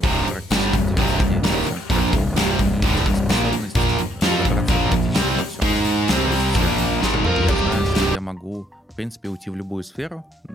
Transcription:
0.03 C1 C2 G2 C3, kick, open hi-hat
0.28 muted overdriven electric guitar stroke, muted distorted electric guitar stroke, muted picked electric bass stroke, open hi-hat
0.51 G1 G2 D3 G3, snare, open hi-hat
0.73 C1 C2 G2, kick, open hi-hat
0.97 C1 C2 G2 C3, kick, open hi-hat
1.20 C1 C2 G2, kick, open hi-hat
1.43 D#1 D#2 A#2 D#3, snare, open hi-hat
1.66 muted distorted electric guitar stroke, muted overdriven electric guitar stroke, muted picked electric bass stroke, open hi-hat
1.90 A#1 A#2 F3 A#3, kick, open hi-hat
2.13 C1 C2 G2, kick, open hi-hat
2.36 C1 C2 G2 C3, snare, open hi-hat
2.59 C1 C2 G2, kick, open hi-hat
2.82 D1 D2 A2 D3, kick, open hi-hat
2.96 snare
3.06 C1 C2 G2, kick, open hi-hat
3.29 A#1 A#2 F3 A#3, snare, open hi-hat
3.52 muted picked electric bass stroke, muted distorted electric guitar stroke, muted overdriven electric guitar stroke, open hi-hat
3.75 A#1 A#2 F3 A#3, kick, open hi-hat
3.88 snare
3.98 muted distorted electric guitar stroke, muted picked electric bass stroke, muted overdriven electric guitar stroke, open hi-hat
4.21 F2 F3 C4 F4, snare, open hi-hat
4.45 A#1 A#2 F3, kick, open hi-hat
4.68 A#1 A#2 F3 A#3, kick, open hi-hat
4.91 A#1 A#2 F3, kick, open hi-hat
5.15 C2 C3 G3 C4, snare, open hi-hat
5.38 muted overdriven electric guitar stroke, muted picked electric bass stroke, muted distorted electric guitar stroke, open hi-hat
5.62 G#2 G#3 D#4 G#4, kick, open hi-hat
5.75 snare
5.85 open hi-hat
6.08 C2 C3 G3 C4, snare, open hi-hat
6.32 open hi-hat
6.55 A#1 A#2 F3 A#3, kick, open hi-hat
6.78 open hi-hat
7.01 G#1 G#2 D#3 G#3, snare
7.14 high tom
7.25 F2 F3 C4 F4 A#4, mid tom
7.36 floor tom
7.48 C1 C2 G2 C3 G4, kick, crash
7.71 C1 C2 G2, open hi-hat
7.85 snare
7.95 C1 C2 G2 C3, snare, open hi-hat

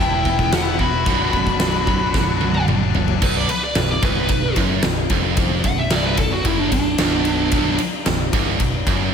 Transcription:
Already playing: E2
0.00 E1 B2 E4 G5
0.06 B3 E4
0.14 B3 E4
0.20 B3 E4
0.25 E1 E2 B2 B3 E4, kick
0.38 B3 E4, kick
0.44 B3 E4
0.52 E1 E2 B2 B3 E4 F#5, snare, china
0.60 B3 E4
0.68 B3 E4
0.75 B3 E4 F#4
0.79 E2 B2 E4 B5, kick
0.83 B3
0.90 B3 E4
0.98 B3 E4
1.06 B0 B1 F#2 B2 F#3 D4, kick, china
1.15 F#3 D4
1.22 F#3 D4
1.29 F#1 F#3 D4, kick
1.34 B1 F#2 F#3
1.38 D4
1.45 F#3 D4, kick
1.53 F#3 D4
1.60 B0 B1 F#2 F#3 D4, snare, china
1.68 F#3 D4
1.75 F#3 D4
1.83 F#3 D4, kick
1.88 B0 B1 F#2 F#3 D4
2.00 F#3 D4
2.07 F#3 D4
2.14 B0 B1 F#2 F#3 D4, kick, snare
2.22 F#3 D4
2.29 F#3 D4
2.37 F#3 D4
2.41 B0 B1 F#2, high tom
2.45 F#3 D4
2.53 F#3 D4, high tom
2.60 F#3 D4
2.68 F#1 B1 F#2 F#3 D4, mid tom
2.76 F#3 D4
2.84 F#3 D4
2.91 F#1 F#3 D4, floor tom
2.95 B1 F#2 F#3
2.99 D4
3.06 F#3 D4, floor tom
3.15 F#3 D4
3.22 B0 B1 B4, kick, crash
3.37 D5
3.49 B4, muted distorted electric guitar stroke, ride
3.64 D5
3.75 B0 B1 B4, snare, ride
3.91 D5
4.02 C1 C2 B4, kick, ride
4.29 B0 B1, kick, ride
4.56 F#1 F#2, kick, ride
4.83 B0 B1, snare, ride
5.10 F1 F2, kick, ride
5.37 kick, ride
5.64 B0 B1 F#5, kick, ride
5.79 E5
5.90 C1 C2 D5, snare, ride
6.06 B4
6.17 B0 B1 A4, kick, ride
6.32 F#4
6.45 F#1 F#2 E4, kick, ride
6.59 D4
6.71 B0 B1 D4, kick, ride
6.98 B0 B1, snare, ride
7.25 ride
7.52 B0 B1, kick, ride
7.79 muted distorted electric guitar stroke, muted picked electric bass stroke, ride
8.06 B0 B1, snare, ride
8.33 C1 C2, kick, ride
8.60 B0 B1, kick, ride
8.87 F#1 F#2, kick, ride

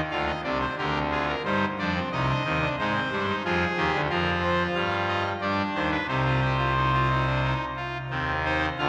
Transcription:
0.11 D2 D3 F4 F5
0.27 D#5
0.44 C2 C3 D4 D5
0.61 C5
0.77 D2 D3 G4 A#4
1.11 F4 G#4
1.28 A#4
1.44 G2 G3 D#4 C5
1.79 F2 F3 D4 D5
1.95 C4
2.12 C2 C3 D#4 D#5
2.29 D4
2.45 D#2 D#3 C4
2.61 D4
2.79 G#2 G#3 D#4 C5
2.95 C4
3.12 G2 G3 D4
3.28 D#4
3.45 F2 F3 F4 G#4
3.77 D#2 D#3 G4
3.93 D2 D3
4.09 F2 F3 F4 A#4
4.42 C5
4.75 G2 G3 F5
5.09 D#5
5.41 G2 G3 D4 D5
5.74 D#2 D#3 C5
5.92 B4
6.08 C2 C3 D#4 C5
6.25 F4
6.41 G4
6.58 F4
6.76 D#4
6.94 F4
7.09 D#4
7.26 D4
7.43 D#4
7.76 F4
8.10 D#2 D#3 C4
8.45 D#4 C5
8.78 D2 D3 F4 F5

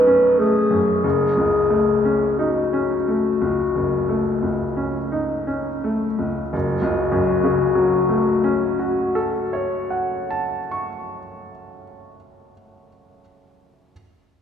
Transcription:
Already playing: B1 F#2 A3 C#4 D#4 B4
0.07 C#4
0.39 A3 G#4
0.70 F#2
1.03 F#1 G#4
1.37 C#2
1.70 A3
2.05 C#4
2.38 D#4 F#4
2.73 C#4
3.08 A3
3.42 C#2
3.75 F#1
4.09 A3
4.43 C#2
4.77 C#4
5.12 D#4
5.47 C#4
5.84 A3
6.19 C#2
6.51 F#1 F#4
6.82 C#2
7.12 F#2
7.43 C#3
7.75 F#3
8.09 A3
8.44 C#4
8.79 F#4
9.15 A4
9.53 C#5
9.90 F#5
10.30 A5
10.71 C#6

